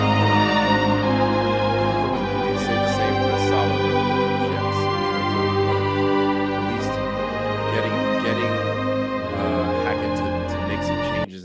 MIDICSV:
0, 0, Header, 1, 6, 480
1, 0, Start_track
1, 0, Tempo, 739827
1, 1394, Time_signature, 12, 3, 24, 8
1, 1886, Tempo, 810811
1, 2846, Tempo, 760456
1, 4766, Tempo, 788436
1, 5246, Tempo, 895522
1, 5726, Tempo, 842697
1, 6859, End_track
2, 0, Start_track
2, 0, Title_t, "Violin section"
2, 0, Program_c, 0, 48
2, 0, Note_on_c, 0, 82, 123
2, 679, Note_on_c, 0, 80, 102
2, 681, Note_off_c, 0, 82, 0
2, 1392, Note_on_c, 0, 79, 115
2, 1393, Note_off_c, 0, 80, 0
2, 2821, Note_off_c, 0, 79, 0
2, 2838, Note_on_c, 0, 84, 107
2, 3564, Note_off_c, 0, 84, 0
2, 3574, Note_on_c, 0, 83, 92
2, 4045, Note_off_c, 0, 83, 0
2, 4050, Note_on_c, 0, 79, 87
2, 4281, Note_off_c, 0, 79, 0
2, 4285, Note_on_c, 0, 75, 105
2, 5726, Note_off_c, 0, 75, 0
2, 5737, Note_on_c, 0, 80, 82
2, 6449, Note_off_c, 0, 80, 0
2, 6449, Note_on_c, 0, 82, 87
2, 6859, Note_off_c, 0, 82, 0
2, 6859, End_track
3, 0, Start_track
3, 0, Title_t, "Violin section"
3, 0, Program_c, 1, 48
3, 0, Note_on_c, 1, 75, 89
3, 211, Note_off_c, 1, 75, 0
3, 224, Note_on_c, 1, 74, 96
3, 454, Note_off_c, 1, 74, 0
3, 454, Note_on_c, 1, 72, 85
3, 1397, Note_off_c, 1, 72, 0
3, 1403, Note_on_c, 1, 71, 73
3, 1639, Note_off_c, 1, 71, 0
3, 1647, Note_on_c, 1, 74, 84
3, 1888, Note_off_c, 1, 74, 0
3, 1904, Note_on_c, 1, 72, 77
3, 2123, Note_off_c, 1, 72, 0
3, 2125, Note_on_c, 1, 71, 97
3, 2846, Note_on_c, 1, 67, 92
3, 2851, Note_off_c, 1, 71, 0
3, 4257, Note_off_c, 1, 67, 0
3, 4291, Note_on_c, 1, 72, 70
3, 4528, Note_off_c, 1, 72, 0
3, 4538, Note_on_c, 1, 68, 73
3, 4768, Note_on_c, 1, 70, 69
3, 4771, Note_off_c, 1, 68, 0
3, 4999, Note_off_c, 1, 70, 0
3, 5002, Note_on_c, 1, 72, 77
3, 6443, Note_on_c, 1, 74, 72
3, 6445, Note_off_c, 1, 72, 0
3, 6859, Note_off_c, 1, 74, 0
3, 6859, End_track
4, 0, Start_track
4, 0, Title_t, "Viola section"
4, 0, Program_c, 2, 48
4, 0, Note_on_c, 2, 60, 90
4, 0, Note_on_c, 2, 66, 78
4, 207, Note_off_c, 2, 60, 0
4, 215, Note_on_c, 2, 63, 79
4, 447, Note_on_c, 2, 62, 83
4, 450, Note_off_c, 2, 63, 0
4, 675, Note_on_c, 2, 65, 78
4, 677, Note_on_c, 2, 60, 77
4, 682, Note_off_c, 2, 62, 0
4, 683, Note_off_c, 2, 66, 0
4, 910, Note_off_c, 2, 60, 0
4, 912, Note_on_c, 2, 58, 79
4, 1146, Note_on_c, 2, 60, 79
4, 1151, Note_off_c, 2, 58, 0
4, 1386, Note_on_c, 2, 59, 88
4, 1387, Note_on_c, 2, 67, 80
4, 1391, Note_off_c, 2, 60, 0
4, 1391, Note_off_c, 2, 65, 0
4, 1629, Note_off_c, 2, 59, 0
4, 1636, Note_on_c, 2, 59, 79
4, 1875, Note_on_c, 2, 60, 76
4, 1879, Note_off_c, 2, 59, 0
4, 2105, Note_on_c, 2, 62, 83
4, 2109, Note_off_c, 2, 60, 0
4, 2347, Note_off_c, 2, 62, 0
4, 2348, Note_on_c, 2, 59, 82
4, 2598, Note_off_c, 2, 59, 0
4, 2603, Note_on_c, 2, 60, 73
4, 2818, Note_off_c, 2, 67, 0
4, 2847, Note_off_c, 2, 60, 0
4, 2851, Note_on_c, 2, 62, 81
4, 2852, Note_on_c, 2, 67, 79
4, 3096, Note_off_c, 2, 62, 0
4, 3099, Note_on_c, 2, 65, 75
4, 3329, Note_off_c, 2, 65, 0
4, 3340, Note_on_c, 2, 63, 70
4, 3557, Note_off_c, 2, 67, 0
4, 3573, Note_off_c, 2, 63, 0
4, 3575, Note_on_c, 2, 62, 71
4, 3575, Note_on_c, 2, 71, 63
4, 4282, Note_on_c, 2, 60, 71
4, 4282, Note_on_c, 2, 72, 71
4, 4285, Note_off_c, 2, 62, 0
4, 4285, Note_off_c, 2, 71, 0
4, 4518, Note_off_c, 2, 60, 0
4, 4519, Note_on_c, 2, 58, 65
4, 4760, Note_on_c, 2, 56, 76
4, 4762, Note_off_c, 2, 58, 0
4, 4990, Note_on_c, 2, 60, 75
4, 4996, Note_off_c, 2, 56, 0
4, 5240, Note_off_c, 2, 60, 0
4, 5247, Note_on_c, 2, 58, 72
4, 5478, Note_on_c, 2, 60, 60
4, 5479, Note_off_c, 2, 58, 0
4, 5717, Note_off_c, 2, 60, 0
4, 5724, Note_off_c, 2, 72, 0
4, 5726, Note_on_c, 2, 62, 59
4, 5726, Note_on_c, 2, 68, 62
4, 5965, Note_off_c, 2, 68, 0
4, 5968, Note_on_c, 2, 70, 61
4, 6201, Note_off_c, 2, 70, 0
4, 6203, Note_on_c, 2, 72, 63
4, 6436, Note_off_c, 2, 72, 0
4, 6441, Note_off_c, 2, 62, 0
4, 6443, Note_on_c, 2, 74, 54
4, 6447, Note_on_c, 2, 62, 60
4, 6859, Note_off_c, 2, 62, 0
4, 6859, Note_off_c, 2, 74, 0
4, 6859, End_track
5, 0, Start_track
5, 0, Title_t, "Cello section"
5, 0, Program_c, 3, 48
5, 0, Note_on_c, 3, 44, 100
5, 1368, Note_off_c, 3, 44, 0
5, 1401, Note_on_c, 3, 43, 79
5, 4260, Note_off_c, 3, 43, 0
5, 4285, Note_on_c, 3, 44, 76
5, 5726, Note_off_c, 3, 44, 0
5, 5728, Note_on_c, 3, 41, 66
5, 6859, Note_off_c, 3, 41, 0
5, 6859, End_track
6, 0, Start_track
6, 0, Title_t, "Double bass section"
6, 0, Program_c, 4, 48
6, 0, Note_on_c, 4, 32, 85
6, 1366, Note_off_c, 4, 32, 0
6, 1391, Note_on_c, 4, 31, 86
6, 4255, Note_off_c, 4, 31, 0
6, 4281, Note_on_c, 4, 32, 68
6, 5724, Note_off_c, 4, 32, 0
6, 5727, Note_on_c, 4, 29, 76
6, 6859, Note_off_c, 4, 29, 0
6, 6859, End_track
0, 0, End_of_file